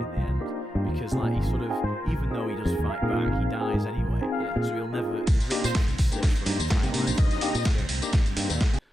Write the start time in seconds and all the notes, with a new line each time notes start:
Already playing: F4 C5 A#5
0.17 C2
0.27 C2
0.40 A#3 D4 D#4 G4
0.75 G2 A#3 D4 D#4 G4
0.88 D#2
1.11 C3 C4 D#4 F4 G#4
1.22 A#2 A#4 G#5
1.36 G#1
1.46 A#1
1.70 C4 D#4 F4 G#4
1.83 G#2 C5
2.07 A#1
2.18 A#1
2.31 C4 D#4 F4 G#4
2.65 F2 C4 D#4 F4 G#4
2.79 D#2
2.89 F5
3.02 A#2 C4 D#4 F4 G#4
3.13 A#2
3.26 G#1
3.37 A#1
3.60 C4 D#4 F4 G#4
3.74 G#2
3.97 A#1
4.08 A#1
4.21 C4 D#4 F4 G#4
4.32 F5
4.56 A#2 C4 D#4 F4 G#4
4.92 C4 D#4 F4 G#4
5.27 C2 C4 C5 A#5, kick, closed hi-hat, ride, tambourine
5.40 closed hi-hat, tambourine
5.50 A#3 D4 D#4 G4, open hi-hat, tambourine
5.64 A#2 C5, closed hi-hat, tambourine
5.75 kick, snare, closed hi-hat, ride, tambourine
5.88 C2, closed hi-hat, tambourine
5.98 C2, kick, open hi-hat, tambourine
6.12 A#3 D4 D#4 G4, closed hi-hat, tambourine
6.22 kick, snare, closed hi-hat, ride, tambourine
6.36 closed hi-hat, tambourine
6.46 G2 A#3 D4 D#4 G4, open hi-hat, tambourine
6.59 D#2, closed hi-hat, tambourine
6.70 kick, snare, closed hi-hat, ride, tambourine
6.82 C3 A#3 D4 D#4 G4, closed hi-hat, tambourine
6.94 C3, open hi-hat, tambourine
7.07 A#1, closed hi-hat, tambourine
7.17 C2 D#5, kick, closed hi-hat, ride, tambourine
7.31 closed hi-hat, tambourine
7.41 A#3 D4 D#4 G4, open hi-hat, tambourine
7.55 A#2, closed hi-hat, tambourine
7.65 kick, snare, closed hi-hat, ride, tambourine
7.78 C2, closed hi-hat, tambourine
7.89 C2, open hi-hat, tambourine
8.02 A#3 D4 D#4 G4, closed hi-hat, tambourine
8.13 kick, snare, closed hi-hat, ride, tambourine
8.26 closed hi-hat, tambourine
8.37 G2 A#3 D4 D#4 G4, open hi-hat, tambourine
8.50 D#2, closed hi-hat, tambourine
8.61 kick, snare, closed hi-hat, ride
8.73 C3 C4 D#4 F4 G#4, closed hi-hat, tambourine